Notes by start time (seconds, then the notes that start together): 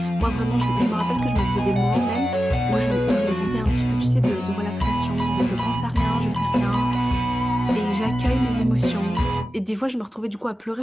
Already playing: F2 F3
0.21 B1 B2, kick, open hi-hat
0.61 G#5 B5
0.77 F2 F3, snare, open hi-hat
1.00 G#5 B5
1.14 B1 B2
1.19 D#5 G#5
1.36 B1 B2 F#5 B5, kick, open hi-hat
1.58 D#5 G#5
1.72 B1 B2
1.76 D5 F#5
1.93 F#2 F#3 D#5 G#5, snare, open hi-hat
2.15 D5 F#5
2.33 A4 C#5
2.50 B1 B2 D5 F#5, kick, open hi-hat
2.71 A4 C#5
2.90 G#4 B4
3.07 F2 F3 A4 C#5, snare, open hi-hat
3.27 D4 F#4
3.45 B1 B2
3.66 B1 B2, kick, open hi-hat
4.03 B1 B2
4.23 F#2 F#3, snare, open hi-hat
4.80 E1 E2 B5, kick, open hi-hat
4.85 G#5
5.20 G#5 B5
5.39 A#1 A#2, snare, open hi-hat
5.59 G#5 B5
5.74 E1 E2
5.96 E1 E2 G#5 B5, kick, open hi-hat
6.33 E1 E2 B5
6.37 G#5
6.53 B1 B2, snare, open hi-hat
6.74 G#5 B5
6.93 F#5 B5
7.11 B1 B2, kick, open hi-hat
7.68 F2 F3, snare, open hi-hat
8.04 B1 B2
8.24 B1 B2, kick, open hi-hat
8.61 B1 B2
8.82 F2 F3, snare, open hi-hat
9.17 E1 E3 B3 D4 G#4 B5, kick, crash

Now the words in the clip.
Moi, vraiment, je, je, me rappelle que je me faisais des moments même où je, où je me disais un petit peu, tu sais, de, de relaxation, de je pense à rien, je fais rien et j'accueille mes émotions. Et des fois, je me retrouvais du coup à pleurer.